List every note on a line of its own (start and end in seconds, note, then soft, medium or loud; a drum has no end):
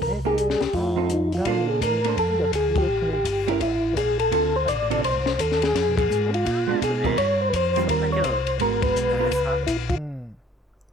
0.02 0.56 C2 medium
0.02 0.13 A#4 medium
0.02 kick soft
0.02 open hi-hat soft
0.25 0.37 A#3 medium
0.25 0.37 D#4 medium
0.25 0.38 G4 medium
0.25 0.62 G#4 loud
0.38 closed hi-hat soft
0.50 snare soft
0.60 0.67 C2 soft
0.60 0.74 G4 medium
0.60 snare soft
0.60 open hi-hat soft
0.73 1.42 F2 medium
0.73 1.29 F4 medium
0.73 kick soft
0.73 open hi-hat soft
0.96 1.08 F3 medium
0.96 1.09 C4 medium
0.96 1.09 D#4 medium
0.96 1.09 A4 medium
1.10 1.33 D#4 medium
1.10 closed hi-hat soft
1.32 1.45 F4 medium
1.32 open hi-hat soft
1.45 1.80 A#2 medium
1.45 2.00 A#3 soft
1.45 2.00 D4 medium
1.45 1.67 F4 medium
1.45 2.00 A4 medium
1.45 2.00 C5 medium
1.45 kick soft
1.45 ride medium
1.69 1.81 G#4 medium
1.81 2.16 A2 medium
1.81 2.16 A#4 medium
1.81 kick soft
1.81 hi-hat pedal medium
1.81 ride medium
2.04 2.16 A#3 soft
2.04 2.17 D4 medium
2.04 2.17 A4 medium
2.04 2.17 C5 medium
2.04 ride soft
2.17 2.52 F2 medium
2.17 2.52 A4 medium
2.17 kick soft
2.17 ride medium
2.53 2.88 D2 medium
2.53 2.77 G#4 medium
2.53 kick soft
2.53 hi-hat pedal medium
2.53 ride medium
2.76 3.10 G4 loud
2.76 kick medium
2.76 ride medium
2.88 3.23 A1 medium
3.13 3.49 G4 medium
3.25 3.59 G1 medium
3.25 kick soft
3.25 hi-hat pedal medium
3.25 ride medium
3.47 3.59 A3 medium
3.47 3.59 C#4 medium
3.47 3.60 E4 medium
3.47 3.59 G4 medium
3.47 3.60 A#4 medium
3.47 ride soft
3.60 3.95 A1 medium
3.60 3.94 E4 medium
3.60 kick soft
3.60 ride medium
3.96 4.31 A#1 medium
3.96 4.18 G#4 medium
3.96 kick soft
3.96 hi-hat pedal soft
3.96 ride medium
4.19 4.32 A4 medium
4.19 ride soft
4.32 4.67 D2 medium
4.32 4.52 D3 medium
4.32 4.52 C4 medium
4.32 4.53 F4 medium
4.32 4.53 A4 medium
4.32 4.56 A4 medium
4.32 kick soft
4.32 ride medium
4.56 4.69 C5 medium
4.67 5.02 A1 medium
4.67 5.01 D5 loud
4.67 kick soft
4.67 hi-hat pedal medium
4.67 ride medium
4.90 5.02 D3 medium
4.90 5.02 C4 medium
4.90 5.02 F4 medium
4.90 5.03 A4 medium
4.90 ride soft
5.03 5.38 C2 medium
5.03 5.41 C5 medium
5.03 kick soft
5.03 ride medium
5.26 snare soft
5.39 5.74 D#2 medium
5.39 5.63 A4 medium
5.39 kick soft
5.39 hi-hat pedal medium
5.39 ride medium
5.52 snare soft
5.62 5.96 G#4 loud
5.62 snare soft
5.62 ride soft
5.75 6.09 F2 medium
5.75 kick soft
5.75 snare soft
5.75 ride medium
5.97 6.30 G#4 loud
5.97 kick medium
5.97 ride medium
6.10 6.45 G#2 medium
6.10 hi-hat pedal medium
6.34 6.46 F4 medium
6.34 ride soft
6.46 6.67 A#2 medium
6.46 6.80 F4 medium
6.46 kick soft
6.46 ride medium
6.68 6.75 A#2 soft
6.68 6.80 G#3 medium
6.68 6.80 B3 medium
6.68 6.81 D4 medium
6.82 7.16 B2 medium
6.82 7.06 G#4 medium
6.82 kick soft
6.82 hi-hat pedal medium
6.82 ride medium
7.04 7.16 D#3 medium
7.04 7.16 G3 medium
7.04 7.17 C4 medium
7.04 7.17 F4 medium
7.04 7.17 A#4 medium
7.04 kick soft
7.04 ride soft
7.17 7.52 G2 medium
7.17 7.41 C#5 medium
7.17 kick soft
7.17 ride medium
7.42 7.49 C5 medium
7.50 7.88 F2 medium
7.50 7.54 B4 medium
7.50 kick soft
7.50 hi-hat pedal medium
7.50 ride medium
7.56 7.88 C5 medium
7.76 8.22 D#3 medium
7.76 8.22 G3 medium
7.76 8.22 C4 medium
7.76 8.23 F4 medium
7.76 ride soft
7.89 8.23 D#2 medium
7.89 8.11 A#4 medium
7.89 kick soft
7.89 ride medium
8.12 8.24 C#5 medium
8.24 8.59 C2 medium
8.24 8.58 C5 medium
8.24 kick soft
8.24 hi-hat pedal medium
8.24 ride medium
8.47 ride soft
8.59 8.94 G#1 medium
8.59 9.14 G#3 medium
8.59 9.14 B3 medium
8.59 9.15 F#4 medium
8.59 8.82 A#4 medium
8.59 kick soft
8.59 ride medium
8.82 9.63 B4 medium
8.82 kick medium
8.82 ride medium
8.94 9.30 B1 medium
8.94 hi-hat pedal medium
9.19 9.31 B3 medium
9.19 9.31 F4 medium
9.19 9.31 A#4 medium
9.31 9.66 C#2 medium
9.31 kick soft
9.31 ride medium
9.67 9.98 A#1 medium
9.67 9.77 E4 medium
9.67 kick soft
9.67 hi-hat pedal medium
9.67 ride medium
9.89 9.95 F4 medium
9.89 kick medium
9.89 ride soft